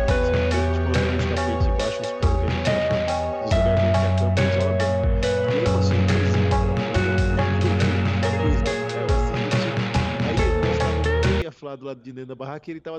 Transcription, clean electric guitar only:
0.00 0.10 C#5 loud
0.11 0.49 B4 loud
0.54 2.20 G4 medium
2.67 3.52 D#5 loud
3.52 4.37 E5 loud
4.37 5.23 C#5 loud
5.23 6.05 B4 medium
6.09 6.91 G#4 medium
6.95 7.35 F#4 medium
7.39 8.24 G#4 loud
8.25 8.32 A#4 medium
8.33 8.39 G#4 medium
8.40 8.67 A#4 medium
8.67 9.48 G#4 medium
10.39 11.05 A4 loud
11.06 11.42 A#4 loud

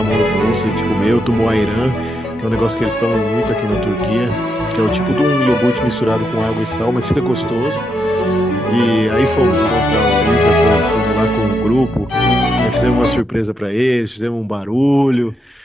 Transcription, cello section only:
0.10 0.39 G#4 medium
0.40 0.69 F#4 medium
0.70 1.00 E4 medium
1.00 1.08 D4 medium
1.30 2.22 E4 medium
2.54 2.62 E3 soft
2.84 3.13 C#4 soft
3.13 3.21 A3 medium
3.43 3.71 G#3 medium
3.72 4.30 F#3 medium
4.30 4.88 E3 medium
4.89 5.18 F#3 medium
5.19 5.48 D4 medium
5.49 5.79 B3 medium
5.79 6.09 A3 medium
6.09 6.86 E3 soft
6.87 7.02 F#3 soft
7.02 7.17 G#3 soft
7.17 7.32 F#3 soft
7.32 7.47 E3 medium
7.47 7.62 A3 soft
7.62 7.68 C#4 soft
7.77 7.91 B3 soft
7.92 8.21 A3 medium
8.22 8.51 F#3 medium
8.51 8.66 D3 medium
8.66 8.72 G#3 medium
8.81 9.09 B3 medium
9.10 9.38 G#3 medium
9.39 9.53 F#3 medium
9.53 9.59 E3 medium
9.68 9.97 D3 medium
9.97 10.27 B3 medium
10.27 10.72 G#3 medium
10.74 10.89 B3 medium
10.89 11.51 A3 medium
12.13 12.66 B2 medium
12.73 13.21 B2 medium

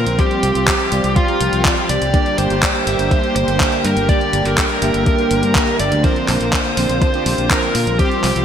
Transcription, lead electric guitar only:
0.00 0.20 A#4 loud
0.19 1.16 G4 loud
1.17 1.92 F4 medium
1.90 2.38 D5 loud
2.38 3.10 C5 loud
3.12 3.35 C5 loud
3.36 3.86 C5 loud
3.85 4.07 A#4 loud
4.09 4.47 D5 loud
4.46 4.57 A#4 loud
4.58 5.76 A#4 loud
5.80 6.04 D5 loud
6.04 6.27 C5 loud
6.29 7.01 C5 loud
7.02 7.47 C5 loud
7.51 7.99 A#4 loud
8.00 8.45 G4 medium

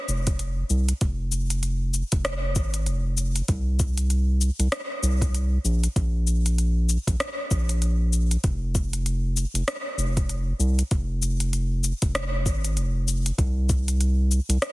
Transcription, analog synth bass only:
0.08 0.64 F1 medium
0.70 0.93 C2 medium
1.01 2.03 F1 loud
2.12 2.57 F1 medium
2.56 2.88 G#1 medium
2.86 3.42 F1 loud
3.49 4.50 C2 medium
4.59 4.68 C2 medium
5.03 5.58 C2 medium
5.65 5.88 A#1 medium
5.96 6.98 A#1 medium
7.07 7.16 A#1 medium
7.51 8.37 A#1 medium
8.44 9.45 F1 loud
9.54 9.63 F1 medium
9.98 10.53 F1 medium
10.59 10.83 C2 loud
10.91 11.93 F1 loud
12.02 12.47 F1 medium
12.46 12.77 G#1 medium
12.76 13.31 F1 loud
13.38 14.40 C2 loud
14.49 14.58 C2 medium

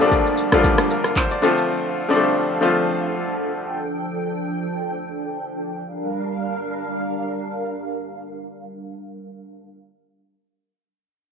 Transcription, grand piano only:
0.00 0.52 D3 medium
0.00 0.53 F3 medium
0.00 0.53 G3 medium
0.00 0.54 A3 medium
0.00 0.08 A#3 medium
0.00 0.42 D4 medium
0.00 0.54 F4 medium
0.00 1.44 G4 loud
0.08 0.45 A#3 medium
0.52 1.35 D3 medium
0.52 1.35 F3 medium
0.52 1.36 G3 medium
0.52 0.59 A3 medium
0.52 1.36 F4 loud
0.60 1.39 A#3 medium
0.91 1.15 A#4 medium
1.17 1.30 C5 medium
1.31 1.56 D5 medium
1.42 1.94 D3 medium
1.42 1.95 F3 medium
1.42 1.95 A3 medium
1.42 1.95 C4 medium
1.42 1.95 F4 loud
2.09 2.49 D3 medium
2.09 2.50 F3 medium
2.09 2.15 G3 medium
2.09 2.50 C4 medium
2.09 2.50 D4 medium
2.16 2.53 A3 medium
2.61 3.44 D3 medium
2.61 3.44 F3 medium
2.61 3.44 A3 medium
2.61 3.45 C4 medium
2.61 3.45 F4 loud

